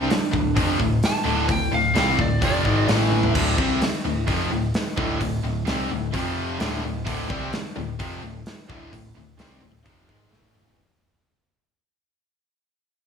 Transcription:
0.00 0.77 D4 medium
0.09 muted overdriven electric guitar stroke medium
0.09 muted picked electric bass stroke soft
0.09 muted distorted electric guitar stroke medium
0.09 snare loud
0.09 open hi-hat medium
0.31 0.55 D1 medium
0.31 0.51 D2 medium
0.31 0.51 A2 medium
0.31 kick medium
0.56 0.78 F1 medium
0.56 0.79 F2 medium
0.56 0.79 C3 medium
0.56 0.79 F3 loud
0.56 kick loud
0.56 open hi-hat medium
0.80 1.01 D1 medium
0.80 0.98 D2 medium
0.80 0.98 A2 medium
0.80 kick medium
1.03 1.49 A5 loud
1.03 snare loud
1.03 open hi-hat medium
1.24 1.47 D1 loud
1.24 1.47 D2 loud
1.24 1.47 A2 loud
1.24 1.48 D3 loud
1.48 1.71 D1 medium
1.48 1.67 D2 medium
1.48 1.67 A2 medium
1.48 1.73 G5 medium
1.48 kick loud
1.48 open hi-hat medium
1.72 1.94 D1 medium
1.72 1.91 D2 medium
1.72 1.91 A2 medium
1.72 1.96 F5 loud
1.94 2.17 C2 loud
1.94 2.17 C3 loud
1.94 2.18 G3 loud
1.94 2.18 C4 loud
1.94 snare loud
1.94 open hi-hat medium
1.99 2.20 F5 medium
2.19 2.40 D1 loud
2.19 2.37 D2 medium
2.19 2.37 A2 medium
2.19 2.42 D5 loud
2.19 kick medium
2.41 2.64 F1 medium
2.41 2.63 F2 medium
2.41 2.64 C3 medium
2.41 2.64 F3 loud
2.41 kick loud
2.41 open hi-hat medium
2.45 2.88 D5 loud
2.64 2.87 G#1 loud
2.64 2.87 G#2 loud
2.64 2.87 D#3 loud
2.64 2.87 G#3 loud
2.64 kick medium
2.87 3.31 A1 loud
2.87 3.33 A2 medium
2.87 3.34 E3 loud
2.87 3.34 A3 medium
2.87 snare loud
2.87 open hi-hat medium
3.12 high tom medium
3.23 floor tom loud
3.35 3.57 D1 loud
3.35 3.57 D2 medium
3.35 3.57 A2 loud
3.35 3.58 D3 loud
3.35 kick loud
3.35 crash loud
3.57 3.80 C2 loud
3.57 3.80 C3 medium
3.57 3.80 G3 loud
3.57 3.81 C4 loud
3.57 kick loud
3.81 muted picked electric bass stroke soft
3.81 muted distorted electric guitar stroke medium
3.81 muted overdriven electric guitar stroke medium
3.81 snare loud
3.81 open hi-hat medium
4.05 4.26 D1 medium
4.05 4.23 D2 medium
4.05 4.23 A2 medium
4.27 4.49 F1 medium
4.27 4.50 F2 medium
4.27 4.50 C3 medium
4.27 4.51 F3 loud
4.27 kick loud
4.27 open hi-hat medium
4.50 4.72 D1 medium
4.50 4.69 D2 medium
4.50 4.70 A2 medium
4.74 snare loud
4.74 open hi-hat medium
4.97 5.19 D1 medium
4.97 5.19 D2 loud
4.97 5.20 A2 loud
4.97 5.20 D3 loud
4.97 kick loud
5.21 5.42 D1 medium
5.21 5.39 D2 medium
5.21 5.39 A2 medium
5.21 kick medium
5.21 open hi-hat medium
5.43 5.65 D1 medium
5.43 5.62 D2 medium
5.43 5.63 A2 medium
5.67 5.88 C2 loud
5.67 5.89 C3 loud
5.67 5.90 G3 loud
5.67 5.90 C4 loud
5.67 snare loud
5.67 open hi-hat medium
5.90 6.12 D1 medium
5.90 6.09 D2 medium
5.90 6.09 A2 medium
6.13 6.56 F1 loud
6.13 6.59 F2 medium
6.13 6.59 C3 loud
6.13 6.59 F3 medium
6.13 kick loud
6.13 open hi-hat medium
6.60 6.81 D1 loud
6.60 6.82 D2 medium
6.60 6.83 A2 loud
6.60 6.83 D3 loud
6.60 snare loud
6.60 open hi-hat medium
6.83 7.05 D1 medium
6.83 7.02 D2 medium
6.83 7.02 A2 medium
7.06 7.28 D1 loud
7.06 7.28 D2 loud
7.06 7.29 A2 loud
7.06 7.29 D3 loud
7.06 kick loud
7.06 open hi-hat medium
7.29 7.51 C2 loud
7.29 7.52 C3 loud
7.29 7.52 G3 loud
7.29 7.52 C4 loud
7.29 kick loud
7.52 muted distorted electric guitar stroke medium
7.52 muted overdriven electric guitar stroke medium
7.52 muted picked electric bass stroke soft
7.52 snare loud
7.52 open hi-hat medium
7.76 7.98 D1 medium
7.76 7.94 D2 medium
7.76 7.94 A2 medium
7.99 8.21 F1 loud
7.99 8.21 F2 medium
7.99 8.22 C3 loud
7.99 8.22 F3 loud
7.99 kick loud
7.99 open hi-hat medium
8.22 8.43 D1 medium
8.22 8.41 D2 medium
8.22 8.41 A2 medium
8.46 snare loud
8.46 open hi-hat medium
8.70 8.91 D1 loud
8.70 8.92 D2 loud
8.70 8.92 A2 loud
8.70 8.92 D3 loud
8.70 kick loud
8.93 9.14 D1 medium
8.93 9.11 D2 medium
8.93 9.11 A2 medium
8.93 kick medium
8.93 open hi-hat medium
9.15 9.37 D1 medium
9.15 9.34 D2 medium
9.15 9.35 A2 medium
9.38 9.60 C2 loud
9.38 9.61 C3 medium
9.38 9.61 G3 loud
9.38 9.62 C4 loud
9.38 snare loud
9.38 open hi-hat medium
9.62 9.83 D1 medium
9.62 9.80 D2 medium
9.62 9.80 A2 medium
9.85 10.07 F1 medium
9.85 10.07 F2 medium
9.85 10.07 C3 medium
9.85 10.08 F3 loud
9.85 kick loud
9.85 open hi-hat medium
10.08 10.30 G#1 medium
10.08 10.31 G#2 medium
10.08 10.32 D#3 medium
10.08 10.32 G#3 loud
10.08 kick loud
10.31 10.74 A1 loud
10.31 10.77 A2 medium
10.31 10.77 E3 medium
10.31 10.77 A3 medium
10.31 snare medium
10.43 high tom medium
10.55 mid tom loud
10.67 floor tom loud

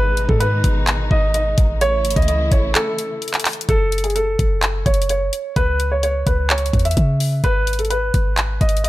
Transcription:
0.00 0.28 G#1 loud
0.00 1.79 B2 medium
0.00 1.79 D#3 medium
0.00 1.78 G#3 medium
0.00 1.79 D#4 medium
0.00 0.27 B4 loud
0.17 closed hi-hat medium
0.29 0.63 G#2 loud
0.29 0.40 A4 medium
0.29 kick loud
0.40 1.07 B4 medium
0.40 closed hi-hat medium
0.64 1.09 G#1 loud
0.64 kick loud
0.64 closed hi-hat medium
0.87 clap loud
0.87 closed hi-hat medium
1.11 1.56 G#1 loud
1.11 1.33 D#5 medium
1.11 kick loud
1.34 1.78 D#5 medium
1.34 closed hi-hat medium
1.58 2.06 A1 loud
1.58 kick loud
1.58 closed hi-hat medium
1.81 3.67 C#3 medium
1.81 3.67 E3 medium
1.81 3.67 A3 medium
1.81 3.67 E4 medium
1.81 2.14 C#5 loud
1.81 closed hi-hat medium
2.05 2.16 G#1 loud
2.05 closed hi-hat medium
2.11 closed hi-hat medium
2.16 2.50 C#2 loud
2.16 2.27 D#5 medium
2.16 kick loud
2.16 closed hi-hat medium
2.22 closed hi-hat soft
2.28 2.50 D#5 medium
2.28 closed hi-hat medium
2.52 2.75 A1 loud
2.52 2.73 C#5 medium
2.52 kick medium
2.52 closed hi-hat medium
2.75 3.65 A4 medium
2.75 clap loud
2.75 closed hi-hat medium
2.98 closed hi-hat medium
3.22 closed hi-hat soft
3.28 closed hi-hat medium
3.34 clap medium
3.34 closed hi-hat medium
3.40 closed hi-hat medium
3.45 clap loud
3.45 closed hi-hat medium
3.45 open hi-hat medium
3.53 closed hi-hat medium
3.61 closed hi-hat medium
3.69 4.36 F#1 loud
3.69 4.02 A4 loud
3.69 kick loud
3.69 closed hi-hat medium
3.92 closed hi-hat medium
3.98 closed hi-hat medium
4.04 4.15 G#4 medium
4.04 closed hi-hat medium
4.10 closed hi-hat soft
4.15 4.82 A4 medium
4.15 closed hi-hat medium
4.39 4.84 F#1 loud
4.39 kick medium
4.39 closed hi-hat medium
4.63 clap loud
4.63 closed hi-hat medium
4.86 5.31 F#1 loud
4.86 5.08 C#5 medium
4.86 kick loud
4.86 closed hi-hat medium
4.94 closed hi-hat medium
5.02 closed hi-hat medium
5.09 5.54 C#5 medium
5.09 closed hi-hat medium
5.33 closed hi-hat medium
5.56 6.24 C#2 loud
5.56 5.89 B4 loud
5.56 kick loud
5.56 closed hi-hat medium
5.80 closed hi-hat medium
5.92 6.02 C#5 medium
6.03 6.25 C#5 medium
6.03 closed hi-hat medium
6.27 6.72 C#2 loud
6.27 6.48 B4 medium
6.27 kick medium
6.27 closed hi-hat medium
6.50 6.83 C#5 medium
6.50 clap loud
6.50 closed hi-hat medium
6.58 closed hi-hat medium
6.66 closed hi-hat medium
6.73 6.96 E2 loud
6.73 kick loud
6.73 closed hi-hat soft
6.79 closed hi-hat medium
6.85 7.40 E5 medium
6.85 closed hi-hat medium
6.91 closed hi-hat medium
6.97 7.42 C#3 loud
6.97 kick loud
6.97 closed hi-hat medium
7.20 open hi-hat medium
7.44 8.11 G#1 loud
7.44 7.77 B4 loud
7.44 kick loud
7.44 closed hi-hat medium
7.67 closed hi-hat medium
7.73 closed hi-hat medium
7.79 7.90 A4 medium
7.79 closed hi-hat medium
7.85 closed hi-hat soft
7.90 8.57 B4 medium
7.90 closed hi-hat medium
8.14 8.59 G#1 loud
8.14 kick medium
8.14 closed hi-hat medium
8.38 clap loud
8.38 closed hi-hat medium
8.61 8.88 G#1 loud
8.61 8.83 D#5 medium
8.61 kick loud
8.61 closed hi-hat medium
8.69 closed hi-hat medium
8.77 closed hi-hat medium
8.84 8.88 D#5 medium
8.84 closed hi-hat medium

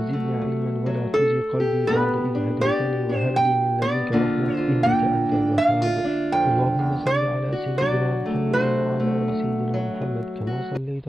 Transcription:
0.00 0.34 D2 medium
0.00 0.85 F#3 medium
0.00 0.12 A3 medium
0.00 1.11 F#4 medium
0.13 1.15 A3 medium
0.41 1.09 D2 medium
0.86 1.14 F#3 medium
1.14 1.83 G2 medium
1.14 1.87 A4 medium
1.60 2.62 G4 medium
1.87 2.56 G2 medium
1.87 3.82 B3 medium
1.87 2.64 B4 medium
2.35 3.09 D4 medium
2.61 3.30 G2 medium
2.61 4.07 G4 medium
2.61 3.18 D5 medium
3.09 4.13 D4 medium
3.18 3.38 C5 medium
3.36 4.05 G2 medium
3.36 3.79 G5 loud
3.82 4.08 B3 medium
3.82 4.55 D5 medium
4.12 4.79 G2 medium
4.12 10.02 D3 medium
4.12 4.83 A#3 medium
4.12 5.31 D4 medium
4.12 4.56 F4 medium
4.55 5.58 F4 medium
4.55 4.87 C5 medium
4.83 5.52 G2 medium
4.83 7.02 A#3 medium
4.83 5.57 G5 medium
5.31 5.59 D4 medium
5.58 6.26 G2 medium
5.58 5.82 D4 medium
5.58 6.07 F5 loud
5.82 7.06 F4 medium
6.04 8.25 D4 medium
6.04 6.28 E5 loud
6.32 6.78 F2 medium
6.32 7.08 G5 medium
6.79 7.05 E2 medium
7.05 7.74 D2 medium
7.05 7.77 D5 medium
7.53 8.55 F#4 medium
7.78 8.48 D2 medium
7.78 9.73 F#3 medium
7.78 8.55 D5 medium
8.26 8.99 A3 medium
8.54 9.22 D2 medium
8.54 9.98 F#4 medium
8.54 9.23 C5 medium
9.00 10.77 A3 medium
9.28 9.96 D2 medium
9.74 10.74 F#3 medium
10.02 10.69 D2 medium
10.47 10.77 F#4 medium

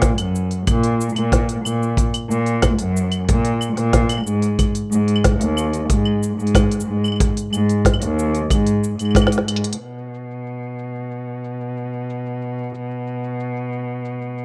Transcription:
0.02 kick medium
0.02 snare medium
0.02 open hi-hat medium
0.02 cabasa soft
0.18 0.58 F#2 medium
0.18 open hi-hat soft
0.18 cabasa soft
0.18 claves medium
0.35 cabasa medium
0.51 open hi-hat soft
0.51 cabasa soft
0.67 1.08 A#2 loud
0.67 kick medium
0.67 open hi-hat medium
0.67 cabasa soft
0.67 claves medium
0.83 open hi-hat soft
1.01 cabasa medium
1.09 cabasa soft
1.16 1.56 A#2 medium
1.16 open hi-hat soft
1.16 claves medium
1.32 kick loud
1.32 snare medium
1.32 open hi-hat medium
1.32 cabasa soft
1.49 open hi-hat soft
1.49 cabasa soft
1.65 2.05 A#2 medium
1.65 cabasa medium
1.65 claves medium
1.83 cabasa soft
1.97 kick loud
1.97 open hi-hat medium
1.97 cabasa soft
2.14 open hi-hat soft
2.14 cabasa soft
2.14 claves medium
2.30 2.70 A#2 loud
2.30 cabasa medium
2.46 open hi-hat soft
2.46 cabasa soft
2.62 kick medium
2.62 snare medium
2.62 open hi-hat medium
2.62 cabasa soft
2.62 claves medium
2.79 3.19 F#2 loud
2.79 open hi-hat soft
2.79 cabasa soft
2.97 cabasa medium
3.12 open hi-hat soft
3.12 cabasa soft
3.12 claves medium
3.29 3.69 A#2 loud
3.29 kick medium
3.29 open hi-hat medium
3.29 cabasa soft
3.45 open hi-hat soft
3.61 cabasa medium
3.61 claves medium
3.77 4.17 A#2 loud
3.77 snare soft
3.77 open hi-hat soft
3.77 cabasa soft
3.93 kick loud
3.93 snare medium
3.93 open hi-hat medium
3.93 cabasa soft
4.09 open hi-hat soft
4.09 cabasa soft
4.09 claves medium
4.12 claves medium
4.20 claves soft
4.24 4.66 G#2 medium
4.24 cabasa medium
4.24 claves soft
4.42 open hi-hat soft
4.42 cabasa soft
4.59 kick medium
4.59 open hi-hat medium
4.59 cabasa soft
4.59 claves medium
4.75 open hi-hat soft
4.75 cabasa soft
4.91 5.31 G#2 loud
4.91 cabasa medium
5.08 open hi-hat soft
5.16 claves medium
5.24 kick loud
5.24 snare medium
5.24 open hi-hat medium
5.24 cabasa soft
5.40 5.80 D#2 medium
5.40 open hi-hat soft
5.40 cabasa soft
5.57 cabasa medium
5.57 claves medium
5.73 open hi-hat soft
5.73 cabasa soft
5.90 6.30 G#2 loud
5.90 kick medium
5.90 open hi-hat medium
5.90 cabasa soft
6.05 claves medium
6.23 cabasa medium
6.38 6.78 G#2 medium
6.38 cabasa soft
6.47 open hi-hat soft
6.55 kick loud
6.55 snare medium
6.55 open hi-hat medium
6.55 cabasa soft
6.55 claves medium
6.72 open hi-hat soft
6.72 cabasa soft
6.80 cabasa medium
6.86 7.27 G#2 medium
7.04 cabasa soft
7.04 claves medium
7.08 claves medium
7.12 claves medium
7.16 claves soft
7.20 kick loud
7.20 open hi-hat medium
7.20 cabasa soft
7.37 open hi-hat soft
7.37 cabasa soft
7.52 7.92 G#2 loud
7.52 cabasa medium
7.52 claves medium
7.69 open hi-hat soft
7.69 cabasa soft
7.85 kick medium
7.85 snare medium
7.85 open hi-hat medium
7.85 cabasa soft
7.94 claves medium
8.01 8.41 D#2 loud
8.01 open hi-hat soft
8.01 cabasa soft
8.19 cabasa medium
8.35 open hi-hat soft
8.35 cabasa soft
8.50 8.90 G#2 loud
8.50 kick loud
8.50 open hi-hat medium
8.50 cabasa soft
8.50 claves medium
8.67 open hi-hat soft
8.67 cabasa soft
8.84 cabasa medium
8.99 9.39 G#2 medium
8.99 open hi-hat soft
8.99 cabasa soft
8.99 claves soft
9.05 claves soft
9.11 claves soft
9.15 kick loud
9.15 snare medium
9.15 open hi-hat medium
9.15 cabasa soft
9.15 claves medium
9.22 claves medium
9.27 snare medium
9.27 claves medium
9.32 open hi-hat soft
9.32 cabasa soft
9.38 snare medium
9.48 9.70 G#2 medium
9.48 closed hi-hat medium
9.48 claves medium
9.56 closed hi-hat medium
9.64 closed hi-hat medium
9.73 closed hi-hat medium
9.81 14.44 B2 medium
9.81 cabasa soft
9.98 cabasa soft
10.14 cabasa medium
10.31 cabasa soft
10.47 cabasa soft
10.63 cabasa soft
10.79 cabasa medium
10.95 cabasa soft
11.11 cabasa soft
11.44 cabasa medium
11.61 cabasa soft
11.77 cabasa soft
11.93 cabasa soft
12.10 cabasa medium
12.26 cabasa soft
12.42 cabasa soft
12.58 cabasa soft
12.63 cabasa soft
12.69 cabasa soft
12.75 cabasa medium
12.91 cabasa soft
13.07 cabasa soft
13.24 cabasa soft
13.40 cabasa medium
13.56 cabasa soft
13.73 cabasa soft
14.05 cabasa medium
14.22 cabasa soft
14.38 cabasa soft

